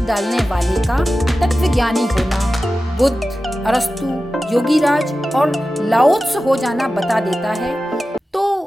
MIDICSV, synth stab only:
0, 0, Header, 1, 2, 480
1, 0, Start_track
1, 0, Tempo, 447761
1, 897, Time_signature, 4, 2, 24, 8
1, 8767, End_track
2, 0, Start_track
2, 0, Title_t, "Synth stab"
2, 0, Program_c, 0, 62
2, 809, Note_on_c, 0, 58, 81
2, 809, Note_on_c, 0, 62, 71
2, 809, Note_on_c, 0, 65, 69
2, 809, Note_on_c, 0, 69, 86
2, 894, Note_off_c, 0, 58, 0
2, 894, Note_off_c, 0, 62, 0
2, 894, Note_off_c, 0, 65, 0
2, 894, Note_off_c, 0, 69, 0
2, 1050, Note_on_c, 0, 58, 90
2, 1050, Note_on_c, 0, 62, 85
2, 1050, Note_on_c, 0, 65, 82
2, 1050, Note_on_c, 0, 69, 103
2, 1103, Note_off_c, 0, 58, 0
2, 1103, Note_off_c, 0, 62, 0
2, 1103, Note_off_c, 0, 65, 0
2, 1103, Note_off_c, 0, 69, 0
2, 1137, Note_on_c, 0, 58, 91
2, 1137, Note_on_c, 0, 62, 84
2, 1137, Note_on_c, 0, 65, 84
2, 1137, Note_on_c, 0, 69, 101
2, 2080, Note_off_c, 0, 58, 0
2, 2080, Note_off_c, 0, 62, 0
2, 2080, Note_off_c, 0, 65, 0
2, 2080, Note_off_c, 0, 69, 0
2, 2096, Note_on_c, 0, 58, 98
2, 2096, Note_on_c, 0, 62, 88
2, 2096, Note_on_c, 0, 65, 83
2, 2096, Note_on_c, 0, 69, 102
2, 2189, Note_off_c, 0, 58, 0
2, 2189, Note_off_c, 0, 62, 0
2, 2189, Note_off_c, 0, 65, 0
2, 2189, Note_off_c, 0, 69, 0
2, 2817, Note_on_c, 0, 58, 82
2, 2817, Note_on_c, 0, 65, 75
2, 2817, Note_on_c, 0, 67, 77
2, 2817, Note_on_c, 0, 69, 89
2, 2965, Note_off_c, 0, 58, 0
2, 2965, Note_off_c, 0, 65, 0
2, 2965, Note_off_c, 0, 67, 0
2, 2965, Note_off_c, 0, 69, 0
2, 4650, Note_on_c, 0, 62, 74
2, 4650, Note_on_c, 0, 64, 67
2, 4650, Note_on_c, 0, 65, 68
2, 4650, Note_on_c, 0, 72, 87
2, 4734, Note_off_c, 0, 62, 0
2, 4734, Note_off_c, 0, 64, 0
2, 4734, Note_off_c, 0, 65, 0
2, 4734, Note_off_c, 0, 72, 0
2, 4890, Note_on_c, 0, 62, 90
2, 4890, Note_on_c, 0, 64, 80
2, 4890, Note_on_c, 0, 65, 81
2, 4890, Note_on_c, 0, 72, 95
2, 4943, Note_off_c, 0, 62, 0
2, 4943, Note_off_c, 0, 64, 0
2, 4943, Note_off_c, 0, 65, 0
2, 4943, Note_off_c, 0, 72, 0
2, 4977, Note_on_c, 0, 62, 90
2, 4977, Note_on_c, 0, 64, 86
2, 4977, Note_on_c, 0, 65, 83
2, 4977, Note_on_c, 0, 72, 98
2, 6403, Note_off_c, 0, 62, 0
2, 6403, Note_off_c, 0, 65, 0
2, 6406, Note_off_c, 0, 64, 0
2, 6406, Note_off_c, 0, 72, 0
2, 6416, Note_on_c, 0, 60, 87
2, 6416, Note_on_c, 0, 62, 81
2, 6416, Note_on_c, 0, 65, 77
2, 6416, Note_on_c, 0, 69, 92
2, 6565, Note_off_c, 0, 60, 0
2, 6565, Note_off_c, 0, 62, 0
2, 6565, Note_off_c, 0, 65, 0
2, 6565, Note_off_c, 0, 69, 0
2, 8490, Note_on_c, 0, 58, 77
2, 8490, Note_on_c, 0, 62, 67
2, 8490, Note_on_c, 0, 65, 68
2, 8490, Note_on_c, 0, 69, 85
2, 8574, Note_off_c, 0, 58, 0
2, 8574, Note_off_c, 0, 62, 0
2, 8574, Note_off_c, 0, 65, 0
2, 8574, Note_off_c, 0, 69, 0
2, 8730, Note_on_c, 0, 58, 82
2, 8730, Note_on_c, 0, 62, 77
2, 8730, Note_on_c, 0, 65, 83
2, 8730, Note_on_c, 0, 69, 99
2, 8767, Note_off_c, 0, 58, 0
2, 8767, Note_off_c, 0, 62, 0
2, 8767, Note_off_c, 0, 65, 0
2, 8767, Note_off_c, 0, 69, 0
2, 8767, End_track
0, 0, End_of_file